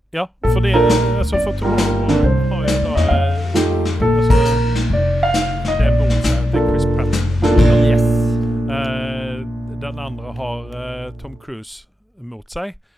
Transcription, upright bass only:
0.45 A#1
1.20 D2
1.34 G1
2.22 C2
2.81 D#2
2.96 E2
3.11 F2
4.00 A#1
4.90 F1
5.79 A#1
6.24 B1
6.69 F1
7.58 A#1

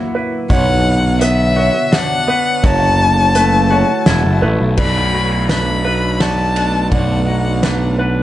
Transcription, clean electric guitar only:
Already playing: A#3 E4 F#4
0.50 B2
1.21 B3
1.56 F#4
1.92 D4
2.28 B3
2.64 F#3
3.36 A3
3.71 F#4
4.06 E4
4.42 A3
4.78 B2
5.14 F#3
5.49 D4
5.85 B4
6.21 F#4
6.56 D4
6.92 B2
7.28 F#3
7.63 D4
7.99 B4

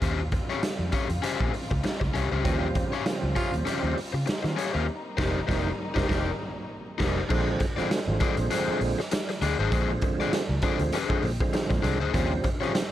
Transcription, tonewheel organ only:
2.44 C#3 F3 G3 C4
3.05 C#3 F3 G3 A#3
3.12 C4
4.44 C4 F4
4.58 C#4 G4
4.75 F4 A#4
5.18 D#3 G3 A#3 C4
5.48 D#3 G3 A#3 C4
5.96 D#3 G3 A#3 C4
6.09 D#3 G3 A#3 C4
6.99 D#3 G3 A#3 D#4
7.30 D3 F3 G#3 C4
7.77 D3 F3 G#3 C4
8.07 D3 F3 G#3 C4
9.72 D3 F3 G#3 C4
10.62 D3 F3 G#3 C4
11.09 D3 F3 G#3 C4
11.40 D3 F3 G#3 C4
12.14 C#3 F3 G3 C4
12.61 C#3 F3 G3 C4

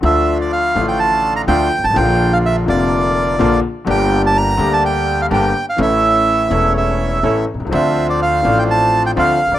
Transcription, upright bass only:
0.03 D2
0.76 A1
1.48 D2
1.79 G1
1.84 G#1
1.91 A1
1.96 A#1
2.68 F1
3.40 A#1
3.87 G1
4.59 D2
5.31 G1
5.78 A1
6.51 E1
7.23 A1
7.54 B1
7.60 C2
7.67 C#2
7.72 D2
8.45 A1
9.17 D2
9.47 C#2
9.52 D2

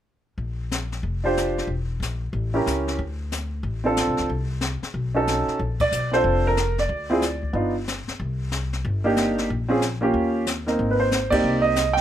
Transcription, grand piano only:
1.24 D4 F4 G4 C5
2.54 C#4 E4 G4 A#4
3.84 C4 D4 F4 A4
5.14 C#4 D#4 F#4 A4
5.81 D5
6.12 C4 D4 F4 A4 C5
6.47 A#4
6.79 D5
7.10 C4 E4 F4 G#4
7.53 B3 D4 D#4 F4
9.04 A#3 D4 D#4 G4
9.68 C4 C#4 F4 G#4
10.01 A#3 C#4 F4 G4
10.67 A#3 C4 D#4 A#4
10.91 B4
11.00 C5
11.30 A#3 C4 D#4 G4 D5
11.62 D#5
11.93 G5

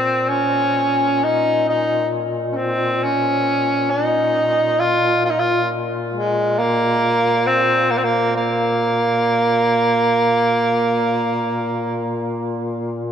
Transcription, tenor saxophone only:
Already playing: C4
0.29 C#4
1.24 D#4
1.69 D#4
2.52 C#4
2.57 C4
3.04 C#4
3.90 D#4
4.80 F4
5.25 F4
5.30 D#4
5.39 F4
6.14 G#3
6.59 A#3
7.47 C4
7.91 A#3
7.97 C4
8.04 A#3
8.36 A#3

